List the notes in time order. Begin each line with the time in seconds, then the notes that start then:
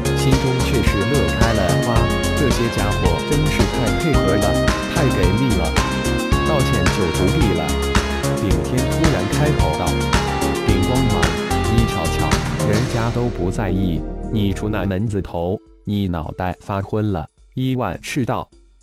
Already playing: C#3 F3 A#3 C#4 F4 A#4
0.05 C#2 C#4 G#4 G#5, closed hi-hat, cabasa
0.19 F4, closed hi-hat, cabasa
0.31 C#2 F3 A#4 A#5, kick, snare, closed hi-hat, cabasa
0.46 A#3, cabasa
0.59 C#2 C#4, snare, closed hi-hat, cabasa
0.73 F4, closed hi-hat, cabasa
0.86 C#2 F3 C#5 C#6, kick, closed hi-hat, cabasa
1.01 A#3, cabasa
1.14 C#2 C#4, closed hi-hat, cabasa
1.28 F4, closed hi-hat, cabasa
1.41 C#2 F3 D#5 D#6, kick, snare, closed hi-hat, cabasa
1.55 A#3, closed hi-hat, cabasa
1.69 C#2 A#3 C#4 F4 G#4, closed hi-hat, cabasa
1.82 F4, closed hi-hat, cabasa
1.96 F1 C3 F3 G#3 F4 G#4 C#5 C#6, kick, closed hi-hat, cabasa
2.10 G#3, closed hi-hat, cabasa
2.23 F1 C4, closed hi-hat, cabasa
2.36 F4, closed hi-hat, cabasa
2.50 F1 F3 C5 C6, kick, snare, closed hi-hat, cabasa
2.64 G#3, cabasa
2.78 F1 C4, closed hi-hat, cabasa
2.91 F4, closed hi-hat, cabasa
3.05 F1 F3 A#4 A#5, kick, closed hi-hat, cabasa
3.19 G#3, cabasa
3.32 F1 C4, closed hi-hat, cabasa
3.46 F4, closed hi-hat, cabasa
3.59 F1 F3 G#4 G#5, kick, snare, closed hi-hat, cabasa
3.73 G#3 C4 F4 A#4, closed hi-hat, cabasa
3.86 F1 G#3 C4 F4 A#4 F5 F6, closed hi-hat, cabasa
4.00 F4, closed hi-hat, cabasa
4.14 C2 D#3 G3 A#3 C4 D#4 G4 D#5 D#6, kick, closed hi-hat, cabasa
4.28 G3, cabasa
4.42 C2 A#3, closed hi-hat, cabasa
4.54 C4, closed hi-hat, cabasa
4.68 C2 D#3 C5 C6, kick, snare, clap, closed hi-hat, cabasa
4.82 G3, cabasa
4.95 C2 A#3, snare, closed hi-hat, cabasa
5.10 C4, closed hi-hat, cabasa
5.23 C2 D#3 A#4 A#5, kick, closed hi-hat, cabasa
5.37 G3, cabasa
5.50 C2 A#3, closed hi-hat, cabasa
5.64 C4, closed hi-hat, cabasa
5.77 C2 D#3 C5 C6, kick, snare, clap, closed hi-hat, cabasa
5.91 G3, closed hi-hat, cabasa
6.05 C2 A#3 C4 D#4 F4, closed hi-hat, cabasa
6.18 C4, closed hi-hat, cabasa
6.32 C#2 C#3 F3 G#3 C#4 F4 G#4 C#5 C#6, kick, closed hi-hat, cabasa
6.46 G#3, cabasa
6.59 C#2 C#4, closed hi-hat, cabasa
6.73 F4, closed hi-hat, cabasa
6.87 C#2 F3 A#4 A#5, kick, snare, clap, closed hi-hat, cabasa
7.00 G#3, cabasa
7.14 C#2 C#4, closed hi-hat, cabasa
7.27 F4, closed hi-hat, cabasa
7.41 C#2 F3 G#4 G#5, kick, closed hi-hat, cabasa
7.55 G#3, cabasa
7.68 C#2 C#4, closed hi-hat, cabasa
7.82 F4, closed hi-hat, cabasa
7.96 C#2 F3, kick, snare, clap, closed hi-hat, cabasa
8.10 G#3, closed hi-hat, cabasa
8.23 C#2 G#3 C#4 F4 C#5, closed hi-hat, cabasa
8.37 F4, closed hi-hat, cabasa
8.50 C#2 F3 A#3 C#4 F4 A#4, kick, closed hi-hat, cabasa
8.64 A#3, cabasa
8.78 C#2 C#4 D#4 D#5, closed hi-hat, cabasa
8.91 F4, closed hi-hat, cabasa
9.05 C#2 F3 F4 F5, kick, snare, clap, closed hi-hat, cabasa
9.19 A#3, cabasa
9.32 C#2 C#4, snare, closed hi-hat, cabasa
9.45 F4, closed hi-hat, cabasa
9.59 C#2 F3 A#4 A#5, kick, closed hi-hat, cabasa
9.73 A#3, cabasa
9.87 C#2 C#4, closed hi-hat, cabasa
10.00 F4, closed hi-hat, cabasa
10.14 C#2 F3 G#4 G#5, kick, snare, clap, closed hi-hat, cabasa
10.27 A#3 G4 G5, closed hi-hat, cabasa
10.41 C#2 A#3 C#4 F4 G#4, closed hi-hat, cabasa
10.55 F4, closed hi-hat, cabasa
10.68 F1 C3 F3 G#3 C4 F4 G#4 G#5, kick, closed hi-hat, cabasa
10.82 G#3, closed hi-hat, cabasa
10.95 F1 C4, closed hi-hat, cabasa
11.09 F4, closed hi-hat, cabasa
11.23 F1 F3, kick, snare, clap, closed hi-hat, cabasa
11.37 G#3, closed hi-hat, cabasa
11.50 F1 C4 G4 G5, closed hi-hat, cabasa
11.64 F4, closed hi-hat, cabasa
11.78 D#1 D#3 G3 A#3 G4, kick, closed hi-hat, cabasa
11.91 G3, closed hi-hat, cabasa
12.05 D#1 A#3, closed hi-hat, cabasa
12.19 D#4, closed hi-hat, cabasa
12.32 D#1 D#3, kick, snare, clap, closed hi-hat, high tom, cabasa
12.45 G3, closed hi-hat, high tom, cabasa
12.59 D#2 G3 A#3 D#4 C5, closed hi-hat, cabasa
12.73 D#4, snare, closed hi-hat, cabasa
12.87 D#1 D#3 G3 A#3 D#4 F4 G4 A#4 F5
13.01 F3
13.14 G3
13.28 A#3
13.41 D#3
13.55 F3
13.69 G3
13.82 A#3
13.96 D#3
14.10 F3
14.23 G3
14.37 A#3
14.51 D#3
14.64 F3
14.78 G3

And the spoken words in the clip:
心中却是乐开了花。这些家伙真是太配合了，太给力了。道歉就不必了。顶天突然开口道：“顶光芒，你瞧瞧，人家都不在意，你出那门子头，你脑袋发昏了。”伊万斥道